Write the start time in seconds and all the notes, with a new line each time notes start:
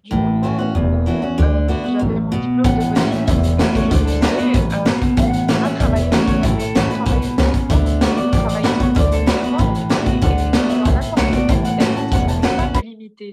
0.11 A1 A2
0.43 E3 A3 C#4 F#4
0.59 C#4 F#4, muted upright bass stroke
0.74 E1 E2
1.06 E3 A3 C#4 F#4
1.22 C#4 F#4, muted upright bass stroke
1.38 D2 D3
1.68 D3 A3 B3 F#4
1.84 B3 F#4, muted upright bass stroke
1.99 A1 F#2
2.32 B2
2.49 muted upright bass stroke
2.64 A1 A2 F#5, kick, closed hi-hat
2.80 closed hi-hat
2.95 E3 A3 C#4 F#4, snare, closed hi-hat
3.11 C#4 F#4 E5, muted upright bass stroke, snare, closed hi-hat
3.26 E1 E2 E5, kick, closed hi-hat
3.43 closed hi-hat
3.58 E3 A3 C#4 F#4 B4, snare, closed hi-hat
3.73 C#5, muted upright bass stroke, kick, closed hi-hat
3.90 D2 D3 D5, kick, closed hi-hat
4.05 A4, closed hi-hat
4.21 D3 A3 B3 F#4 B4, snare, closed hi-hat
4.37 B3 F#4 B4, muted upright bass stroke, closed hi-hat
4.54 A1 F#2, kick, closed hi-hat
4.70 closed hi-hat
4.85 B2, snare, closed hi-hat
5.02 kick, closed hi-hat
5.17 A1 A2 F#5, kick, closed hi-hat
5.33 closed hi-hat
5.48 E3 A3 C#4 F#4, snare, closed hi-hat
5.63 C#4 F#4 E5, muted upright bass stroke, snare, closed hi-hat
5.80 E1 E2 E5, kick, closed hi-hat
5.96 closed hi-hat
6.11 E3 A3 C#4 F#4 B4, snare, closed hi-hat
6.26 C#5, muted upright bass stroke, kick, closed hi-hat
6.42 A1 A2 E5, kick, closed hi-hat
6.58 A4, closed hi-hat
6.75 A1 E3 A3 C#4 F#4 B4, snare, closed hi-hat
6.91 C#4 F#4 B4, muted upright bass stroke, closed hi-hat
7.06 B1 B2, kick, closed hi-hat
7.22 closed hi-hat
7.38 C#2 C#3, snare, closed hi-hat
7.54 muted upright bass stroke, kick, closed hi-hat
7.70 D2 D3 E5, kick, closed hi-hat
7.86 closed hi-hat
8.01 D3 A3 B3 F#4, snare, closed hi-hat
8.17 B3 F#4 D5, muted upright bass stroke, closed hi-hat
8.33 A1 A2 D5, kick, closed hi-hat
8.49 closed hi-hat
8.63 D3 A3 B3 F#4 B4, snare, closed hi-hat
8.80 B3 F#4 C#5, kick, closed hi-hat
8.95 D2 D3 D5, kick, closed hi-hat
9.12 A4, closed hi-hat
9.26 D3 A3 B3 F#4 B4, snare, closed hi-hat
9.42 B3 F#4 B4, muted upright bass stroke, closed hi-hat
9.58 A1 A2, kick, closed hi-hat
9.75 closed hi-hat
9.89 D3 A3 B3 F#4, snare, closed hi-hat
10.06 B3 F#4, muted upright bass stroke, kick, closed hi-hat
10.21 D2 D3 F#5, kick, closed hi-hat
10.38 closed hi-hat
10.53 D3 A3 B3 F#4, snare, closed hi-hat
10.69 B3 F#4 E5, muted upright bass stroke, snare, closed hi-hat
10.85 C#2 A2 E5, kick, closed hi-hat
11.01 muted upright bass stroke, closed hi-hat
11.16 B1 D3 A3 B3 F#4 C#5, snare, closed hi-hat
11.33 B3 F#4 D5, kick, closed hi-hat
11.49 A1 A2 E5, kick, closed hi-hat
11.65 F#5, closed hi-hat
11.80 E3 A3 C#4 F#4 A5, snare, closed hi-hat
11.96 C#4 F#4 A5, muted upright bass stroke, closed hi-hat
12.12 E1 E2 F#5, kick, closed hi-hat
12.28 A5, closed hi-hat
12.42 E3 A3 C#4 F#4 F#5, snare, closed hi-hat
12.59 C#4 F#4, muted upright bass stroke, kick, closed hi-hat
12.74 E1 E2 B5, kick, closed hi-hat